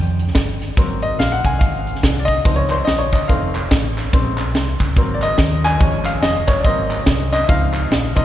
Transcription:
Already playing: fingered electric bass F2
0.19 closed hi-hat
0.27 snare
0.35 fingered electric bass G1, kick, snare, closed hi-hat
0.61 snare, closed hi-hat
0.77 fingered electric bass G#1, grand piano F#3 A#3 C4, kick, closed hi-hat
1.02 grand piano D#5, closed hi-hat
1.18 fingered electric bass A#1, grand piano F5, snare, closed hi-hat
1.32 grand piano F#5
1.44 fingered electric bass C2, grand piano G#5, kick, closed hi-hat
1.59 fingered electric bass G#1, grand piano F5, kick, closed hi-hat
1.87 closed hi-hat
1.95 snare
2.03 fingered electric bass C2, kick, snare, closed hi-hat
2.19 grand piano D5
2.25 grand piano D#5, kick
2.29 closed hi-hat
2.44 fingered electric bass C#2, grand piano D#3 F3 C4, kick, closed hi-hat
2.56 grand piano C#5
2.70 grand piano C5 C#5, clap, closed hi-hat
2.85 fingered electric bass A#1, grand piano D#5, snare, closed hi-hat
2.98 grand piano C#5
3.12 fingered electric bass G#1, grand piano D#5, kick, clap, closed hi-hat
3.28 fingered electric bass F1, grand piano D#3 A3 C4 F5, kick, closed hi-hat
3.55 clap, closed hi-hat
3.71 fingered electric bass A1, kick, snare, closed hi-hat
3.97 snare, clap, closed hi-hat
4.13 fingered electric bass A#1, grand piano C#3 G#3 C4, kick, closed hi-hat
4.38 clap, closed hi-hat
4.54 fingered electric bass C2, snare, closed hi-hat
4.79 fingered electric bass C#2, kick, clap, closed hi-hat
4.96 fingered electric bass G#1, grand piano F#3 A#3 C4, kick, closed hi-hat
5.14 grand piano D5
5.21 grand piano D#5, clap, closed hi-hat
5.38 fingered electric bass D#2, kick, snare, closed hi-hat
5.64 grand piano G#5, snare, clap, closed hi-hat
5.80 fingered electric bass G#1, grand piano F3 G#3 C#4, kick, closed hi-hat
6.05 grand piano F5, clap, closed hi-hat
6.22 fingered electric bass F1, grand piano D#5, snare, closed hi-hat
6.47 fingered electric bass F#1, grand piano C#5, kick, clap, closed hi-hat
6.60 grand piano D5
6.64 fingered electric bass G#1, grand piano F#3 A#3 C4 D#5, kick, closed hi-hat
6.90 clap, closed hi-hat
7.06 fingered electric bass C2, kick, snare, closed hi-hat
7.32 grand piano D#5, snare, clap, closed hi-hat
7.43 grand piano E5
7.48 fingered electric bass C#2, grand piano F3 C4 D#4 F5, kick, closed hi-hat
7.74 clap, closed hi-hat
7.91 fingered electric bass A#1, snare, closed hi-hat
8.16 fingered electric bass C2, grand piano F3 C4 D#4 D#5, kick, clap, closed hi-hat

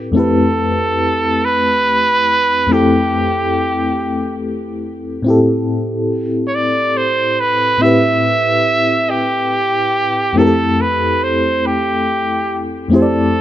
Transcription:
Already playing: fm electric piano C4 E4 G4 B4
0.12 fm electric piano F2 A3 C4
0.16 fm electric piano E4 G4 B4, trumpet A4
1.45 trumpet B4
2.67 fm electric piano F2 A3 C4
2.72 fm electric piano E4 G4 A4, trumpet G4
5.22 fm electric piano A2 C4 E4
5.28 fm electric piano G4 A4
6.47 trumpet C#5
6.55 trumpet D5
6.97 trumpet C5
7.40 trumpet B4
7.78 fm electric piano A2 C4 E4
7.82 fm electric piano G4 B4, trumpet E5
9.10 trumpet G4
10.33 fm electric piano F2 A3 C4
10.37 fm electric piano E4 G4 A#4, trumpet A4
10.47 fm electric piano A4
10.81 trumpet B4
11.24 trumpet C5
11.66 trumpet G4
12.88 fm electric piano F2 A3 C4
12.93 fm electric piano E4 G4 C5, trumpet A4
13.02 fm electric piano D5

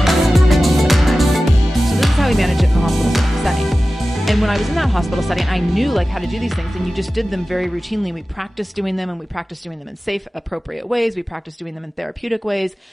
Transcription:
Already playing: violin section D4 C5 F#5
0.07 fingered electric bass D2, tine electric piano E3 A3 C4 D4 F#4, clean electric guitar C4, analog synth lead E4, clap, open hi-hat, shaker
0.23 fingered electric bass A1, closed hi-hat, shaker
0.35 analog synth lead F#4, kick, closed hi-hat, shaker
0.50 fingered electric bass D2, tine electric piano E3 A3 C4 D4 F#4, clean electric guitar D4, cross-stick, closed hi-hat, low conga, shaker
0.63 tine electric piano E3 A3 C4 D4 F#4, open hi-hat, high conga, shaker
0.78 clean electric guitar A4, closed hi-hat, shaker
0.91 fingered electric bass D2, clean electric guitar D4, kick, clap, closed hi-hat, shaker
1.07 tine electric piano E3 A3 C4 D4 F#4, clean electric guitar D4, closed hi-hat, high conga, shaker
1.19 fingered electric bass C2, analog synth lead D4, open hi-hat, shaker
1.35 clean electric guitar A4, closed hi-hat, shaker
1.47 fingered electric bass G1, tine electric piano E3 A3 B3 D4 G4, violin section E4 B4 G5, kick, crash
1.75 fingered electric bass B1, open hi-hat, high conga
1.91 fingered electric bass G2, tine electric piano E3 A3 B3 D4 G4
2.04 kick, clap
2.19 low conga
2.31 fingered electric bass G1, tine electric piano E3 A3 B3 D4 G4, open hi-hat
2.47 fingered electric bass D2
2.60 kick
2.74 fingered electric bass G1, tine electric piano E3 A3 B3 D4 G4, low conga
2.87 tine electric piano E3 A3 B3 D4 G4, open hi-hat
3.03 high conga
3.16 kick, clap
3.31 tine electric piano E3 A3 B3 D4 G4
3.43 fingered electric bass D2, analog synth lead G4, open hi-hat
3.59 analog synth lead G4
3.72 fingered electric bass G1, tine electric piano E3 A3 B3 D4 G4, kick
4.00 fingered electric bass B1, open hi-hat, high conga
4.15 fingered electric bass G2, tine electric piano E3 A3 B3 D4 G4, analog synth lead A4
4.28 kick, clap
4.43 low conga
4.55 fingered electric bass G1, tine electric piano E3 A3 B3 D4 G4, clap, open hi-hat
4.71 fingered electric bass D2
4.84 kick
4.99 fingered electric bass G1, tine electric piano E3 A3 B3 D4 G4, low conga
5.11 tine electric piano E3 A3 B3 D4 G4, analog synth lead G4, open hi-hat, high conga
5.39 kick, clap
5.55 tine electric piano E3 A3 B3 D4 G4
5.68 fingered electric bass D2, open hi-hat
5.83 analog synth lead E4
5.96 fingered electric bass F1, tine electric piano F3 A3 C4 E4 G4, violin section E5 A5, kick
6.23 fingered electric bass A1, open hi-hat, high conga
6.39 fingered electric bass F2, tine electric piano F3 A3 C4 E4 G4
6.52 kick, clap
6.68 low conga
6.80 fingered electric bass F1, tine electric piano F3 A3 C4 E4 G4, open hi-hat
6.96 fingered electric bass C2
7.08 kick
7.23 fingered electric bass F1, tine electric piano F3 A3 C4 E4 G4, low conga
7.36 tine electric piano F3 A3 C4 E4 G4, open hi-hat
7.51 high conga
7.64 kick, clap
7.79 tine electric piano F3 A3 C4 E4 G4
7.92 fingered electric bass C2, open hi-hat
8.20 fingered electric bass F1, tine electric piano F3 A3 C4 E4 G4, kick
8.36 low conga
8.48 fingered electric bass A1, open hi-hat, high conga
8.63 fingered electric bass F2, tine electric piano F3 A3 C4 E4 G4
8.75 kick, clap
8.93 low conga
9.04 fingered electric bass F1, tine electric piano F3 A3 C4 E4 G4, clap, open hi-hat
9.20 fingered electric bass C2
9.32 kick
9.48 fingered electric bass F1, tine electric piano F3 A3 C4 E4 G4, low conga
9.60 tine electric piano F3 A3 C4 E4 G4, open hi-hat, high conga
9.88 kick, clap
10.04 tine electric piano F3 A3 C4 E4 G4
10.16 fingered electric bass C2, open hi-hat

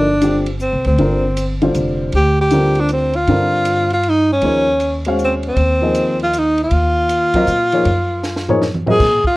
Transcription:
Already playing: upright bass G1, tenor saxophone D4
0.22 grand piano D3 G3 C4 F4 G4, hi-hat pedal, ride
0.47 ride
0.60 tenor saxophone C4, hi-hat pedal
0.73 upright bass C2
0.85 upright bass D2, tenor saxophone C4, ride
0.98 upright bass G1, grand piano D3 G3 C4 F4 A#4, ride
1.37 hi-hat pedal, ride
1.62 grand piano D3 G3 C4 F4 C5, ride
1.74 upright bass F1, hi-hat pedal, ride
2.12 upright bass D2, tenor saxophone G4, ride
2.41 tenor saxophone G4
2.51 grand piano D3 G3 C4 F4 A#4, hi-hat pedal, ride
2.75 ride
2.80 tenor saxophone D4
2.88 hi-hat pedal, ride
2.93 tenor saxophone C4
3.13 tenor saxophone F4, ride
3.27 upright bass G2, grand piano D3 G3 C4 F4 A#4, ride
3.65 hi-hat pedal, ride
3.90 tenor saxophone F4, ride
4.03 ride
4.09 tenor saxophone D#4
4.33 tenor saxophone C#4
4.42 upright bass D#2, grand piano F3 A#3 D#4 G#4 C#5, ride
4.80 hi-hat pedal, ride
5.05 grand piano G#3 C#4 F#4 C5 F5, ride
5.18 hi-hat pedal
5.25 tenor saxophone C4
5.43 ride
5.48 tenor saxophone C4
5.56 upright bass D#2, ride
5.82 grand piano F3 A#3 D#4 G#4 D#5
5.94 hi-hat pedal, ride
6.19 ride
6.23 tenor saxophone F4
6.33 hi-hat pedal, ride
6.38 tenor saxophone D#4
6.58 ride
6.64 tenor saxophone F4
6.71 upright bass D#2, ride
7.09 hi-hat pedal, ride
7.34 grand piano F#3 C4 F4 A#4 D#5, kick, ride
7.47 upright bass A#2, hi-hat pedal
7.72 grand piano F3 A#3 D#4 G#4 C#5, ride
7.85 upright bass F#2, ride
8.23 snare, hi-hat pedal
8.36 snare
8.48 grand piano F3 A#3 D#4 G#4 C#5, floor tom
8.61 snare
8.74 mid tom
8.86 grand piano F#3 C4 F4 A#4 D#5, tenor saxophone G#4, floor tom
8.99 upright bass A#2, kick, snare, crash
9.24 tenor saxophone F4, muted upright bass stroke, kick

